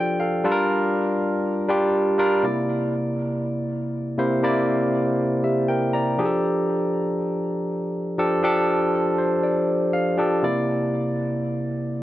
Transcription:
0.00 0.47 F3 loud
0.00 0.45 D4 medium
0.00 0.45 F4 medium
0.00 0.47 G4 medium
0.00 0.21 A4 loud
0.00 0.46 D5 medium
0.00 0.19 G5 medium
0.20 0.44 A4 medium
0.20 0.67 F5 medium
0.44 1.16 G3 loud
0.44 1.16 D4 medium
0.44 1.16 F4 medium
0.44 0.51 A4 medium
0.52 1.20 A#4 loud
1.68 2.05 G3 medium
1.68 2.05 D4 medium
1.68 2.06 F4 medium
1.68 2.06 G4 loud
2.18 2.37 G3 medium
2.18 2.37 D4 medium
2.18 2.37 F4 medium
2.18 2.37 A#4 medium
2.43 3.15 C3 medium
2.43 3.15 A#3 medium
2.43 3.15 E4 medium
2.43 3.16 D5 medium
4.18 4.36 C3 medium
4.18 4.37 A#3 medium
4.18 4.37 E4 medium
4.18 4.37 C5 medium
4.43 5.15 C3 medium
4.43 5.15 A#3 medium
4.43 5.15 E4 medium
4.43 5.16 D5 medium
5.44 5.68 G4 soft
5.44 5.67 E5 medium
5.68 5.93 A#4 medium
5.68 5.92 G5 medium
5.93 6.41 D5 medium
5.93 6.41 A#5 medium
6.18 6.99 F3 medium
6.18 6.99 D4 medium
6.18 6.99 G4 medium
6.18 6.25 G#4 medium
6.25 7.02 A4 medium
8.18 8.36 F3 medium
8.18 8.37 D4 medium
8.18 8.37 G4 medium
8.18 8.37 A4 medium
8.43 9.15 F3 medium
8.43 9.15 D4 medium
8.43 9.16 G4 medium
8.43 9.16 A4 medium
9.18 9.42 C5 medium
9.43 9.90 D5 medium
9.93 10.40 F5 medium
10.18 10.36 F3 medium
10.18 10.37 D4 medium
10.18 10.37 G4 medium
10.18 10.37 A4 medium
10.43 11.15 C3 medium
10.43 11.15 A#3 medium
10.43 11.15 E4 medium
10.43 11.15 D5 medium

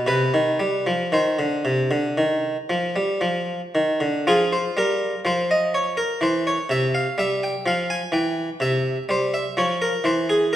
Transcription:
0.07 0.32 C3 medium
0.07 0.97 B4 medium
0.34 0.58 D#3 soft
0.60 0.84 G3 soft
0.87 1.11 F3 medium
1.12 1.37 D#3 medium
1.12 2.91 C5 medium
1.39 1.63 D3 soft
1.65 1.89 C3 soft
1.91 2.15 D3 soft
2.18 2.55 D#3 soft
2.70 2.94 F3 soft
2.96 3.21 G3 soft
3.21 3.59 F3 medium
3.75 4.00 D#3 soft
4.00 4.25 D3 soft
4.27 4.63 F3 soft
4.27 6.18 F4 soft
4.27 4.52 G#4 medium
4.53 4.77 C5 medium
4.77 5.12 G3 soft
4.77 5.19 A#4 medium
5.25 5.94 F3 soft
5.25 5.50 C5 medium
5.51 5.74 D#5 medium
5.74 5.98 C#5 medium
5.97 6.21 A#4 medium
6.21 6.56 E3 soft
6.21 6.46 C5 medium
6.47 6.71 C#5 medium
6.69 7.05 C3 soft
6.69 6.95 E5 medium
6.95 7.19 F5 medium
7.18 7.53 G3 soft
7.18 7.43 E5 medium
7.43 7.67 G5 medium
7.66 8.01 F3 medium
7.66 7.91 F5 medium
7.90 8.15 G#5 medium
8.12 8.48 E3 soft
8.12 8.62 G5 medium
8.60 8.96 C3 soft
8.60 9.03 E5 medium
9.09 9.44 G3 soft
9.09 9.35 C5 medium
9.34 9.58 E5 medium
9.57 9.92 F3 soft
9.57 9.82 C#5 medium
9.82 10.06 A#4 medium
10.04 10.55 E3 soft
10.04 10.30 C5 medium
10.30 10.54 G#4 medium

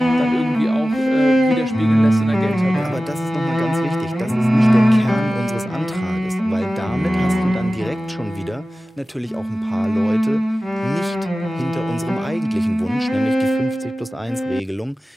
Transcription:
0.00 0.52 E3 medium
0.00 0.51 B3 loud
0.55 0.93 A3 loud
0.92 1.52 C4 loud
1.50 1.71 B3 medium
1.71 2.30 A2 medium
1.71 2.32 A3 loud
2.34 2.54 G3 medium
2.53 2.74 F#3 loud
2.75 2.94 D3 medium
2.92 4.26 E3 loud
4.25 5.05 B2 loud
4.25 5.08 A3 loud
5.08 5.70 G3 loud
5.70 5.92 E3 medium
5.92 6.38 F#3 medium
6.39 6.61 A3 medium
6.61 6.84 G3 medium
6.84 7.77 E2 medium
6.84 7.81 F#3 loud
7.81 8.74 E3 medium
9.26 10.58 A3 medium
10.64 11.26 G3 loud
11.25 11.46 F3 medium
11.44 12.07 E3 loud
12.08 12.28 G3 medium
12.27 12.87 A3 medium
12.87 13.06 B3 medium
13.08 13.86 C4 loud
14.26 14.60 C4 loud

